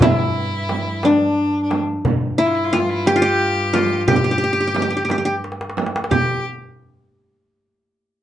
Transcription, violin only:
0.03 E4
1.06 D4
1.63 D4
2.39 E4
2.47 F4
2.55 E4
2.64 F4
2.73 E4
2.80 F4
2.89 E4
3.08 G4
3.21 G4
4.08 G4
6.11 G4

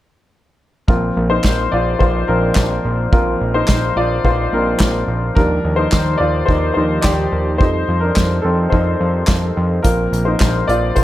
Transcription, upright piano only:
0.88 F3 A#3 C4 F4 A#4
1.30 D#4 C5
1.72 F4 D5
1.99 F4 C5
2.28 F3 A#3 C4 D4 A#4
3.12 F3 A#3 C4 F4 A#4
3.54 D#4 C5
3.97 F4 D5
4.25 F4 C5
4.53 F3 A#3 C4 D4 A#4
5.35 F3 G3 D4 A#4
5.76 D#4 C5
6.18 F4 D5
6.46 D#4 C5
6.74 F3 G3 D4 D#4 C5
7.01 G4 D5
7.58 G3 D#4 A4 C5
8.00 D4 A#4
8.42 C4 A4
8.70 D#4 C5
9.83 F3 A#3 C4 F4 A#4
10.25 D#4 C5
10.68 F4 D5
10.95 F4 C5

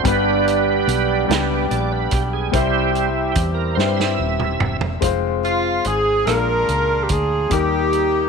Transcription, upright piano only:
0.03 G2 G3 B3 D4
0.07 B4
1.28 G3 B3 D4 B4
2.52 C3 G3 C4 E4
2.56 C5
3.77 G3 C4 E4 B4
3.87 C5
5.01 G#3 C4 F4
5.05 C5
6.25 A#2 G#3 D4 F4
6.29 A#4
7.49 D#3 G3 A#3 D#4
7.54 A#4

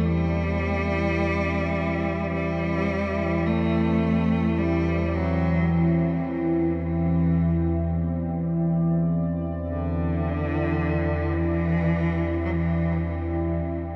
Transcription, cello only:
0.05 G3
2.33 G3
3.46 A3
4.58 G3
5.15 F#3
5.73 E3
6.84 E3
9.68 D3
11.34 E3
12.45 F#3
12.51 E3

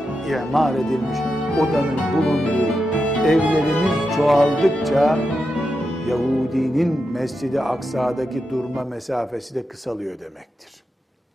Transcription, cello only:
0.07 C#4
0.31 A3
0.56 B3
0.79 A3
1.04 F#4
1.50 G4
1.73 A4
1.97 F#4
2.21 D4
2.44 E4
2.67 D4
2.92 E4
3.15 F#4
3.40 G#4
3.63 B4
3.86 C#5
4.09 A4
4.33 F#4
4.58 E4
4.83 D4
5.14 E4
5.31 D#4
5.55 C#4
5.82 B3
6.82 C4
7.32 D4
7.56 E4
7.80 C4
8.27 B3
8.51 A3
8.74 F4

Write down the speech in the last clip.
imar edilmiş odanın bulunduğu evlerimiz çoğaldıkça Yahudinin Mescid-i Aksa'daki durma mesafesi de kısalıyor demektir.